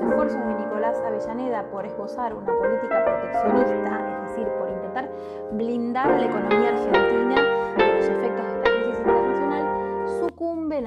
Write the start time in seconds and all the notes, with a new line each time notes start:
0.02 A#2 A3
0.08 D4 C5
2.48 A#4
2.63 C5
2.91 E5
3.06 D5
3.34 F5
3.45 G#3 D#4
3.51 G4 B4
3.60 C5
6.04 D3 A#3 F4 F#4
6.08 C5
6.51 G#4
6.90 G3 F4 G4
6.94 A#4
7.37 A#4
7.76 G3 F4 A4
7.80 C5
8.65 A#4
9.04 G3 F4 G4
9.08 A#4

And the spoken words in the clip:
esfuerzos de Nicolás Avellaneda por esbozar una política proteccionista, es decir, por intentar blindar a la economía argentina de los efectos de esta crisis internacional, sucumben